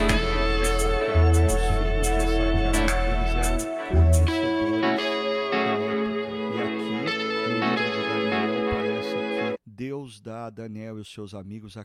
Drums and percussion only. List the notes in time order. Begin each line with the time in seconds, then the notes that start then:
0.09 finger snap, kick, shaker
0.65 shaker
0.79 shaker
1.34 shaker
1.49 shaker
1.70 mid tom
2.04 shaker
2.20 shaker
2.54 mid tom
2.74 shaker
2.88 finger snap, shaker
3.43 shaker
3.59 shaker
3.93 mid tom
4.14 shaker